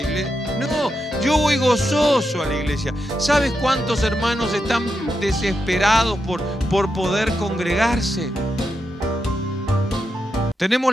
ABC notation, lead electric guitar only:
X:1
M:4/4
L:1/8
Q:"Swing" 1/4=91
K:Gmix
V:1 name="Lead electric guitar"
(3d e e (3d e c- c3 z | z2 (3_B d B (3d B G- G z | z8 | z8 |]